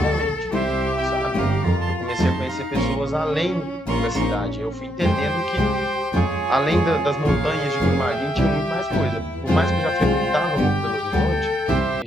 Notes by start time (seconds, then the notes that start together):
Already playing: D2 B3 F4 G4 A4 C#6
0.25 A#1
0.51 C2 C3 E3 G3 C4 E4 G4 C5
0.55 E5
0.97 E5 G5
1.34 G1 F3 A#3 C4 C#4 E4 F4 G4
1.38 F5 A#5
1.63 F2 C#4 F4 A#4
1.80 A5 C6
2.08 A5 C6
2.19 F2 C3 F3 A3 C4 D#4 F4 A4
2.48 F5 A#5
2.74 A#1 A#3 C4 C#4 F4 A#4 A#5 C6 C#6
3.86 A#1 A#3 C4 C#4 F4 A#4 A#5 C6 C#6
4.15 A#1 A#3 C4 C#4 D#4 F4 A#4 A#5 C6 C#6
4.45 C#4
4.73 C4
5.00 F2 C3 F3 G#3 C4 F4 G4 G#4 C5 G5
5.57 C2 C3 F3 G#3 C4 F4 G#4
6.13 F2 C#3 F3 G#3 C#4 F4 G#4 C#5
6.69 F2 C#3 F3 G#3 C#4 F4 G#4
7.25 A#1 F3 A#3 C#4 F4 G#4 A#4 C#5 F5
7.80 F1 F3 A#3 C#4 F4 A#4
8.11 E5 G5
8.36 C2 C3 E3 G3 C4 E4 G4
8.91 G1 C3 E3 G3 C4 E4 G4
9.19 D#2
9.47 F2 C3 F3 G#3 C4 F4 G#4 C5
9.51 G5
10.01 C2 C3 F3 G#3 C4 F4 G#4
10.57 G1 B2 D3 G3 B3 D4 G4
11.12 D2 B2 D3 G3 B3 D4 G4 A4
11.68 C2 C3 E3 G3 C4 E4 G4 C5 E5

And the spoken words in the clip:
minha mente, sabe? Eu comecei a conhecer pessoas além da cidade. Eu fui entendendo que, além da- das montanhas de Brumadinho, tinha muito mais coisa. Por mais que eu já frequentava muito Belo Horizonte e